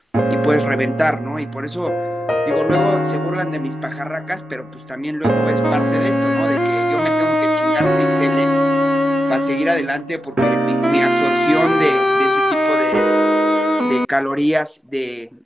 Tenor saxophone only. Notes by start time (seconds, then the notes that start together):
5.64 D#4
5.73 C#4
6.58 F4
6.99 D#4
7.85 C#4
10.83 F4
11.67 G4
12.52 D#4
12.95 D#4
13.80 B3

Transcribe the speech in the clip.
y puedes reventar, ¿no? Y por eso, digo, luego se burlan de mis pajarracas, pero pues también luego es parte de esto, ¿no? De que yo me tengo que chingar seis geles para seguir adelante porque mi, absorción de, ese tipo de, calorías, de,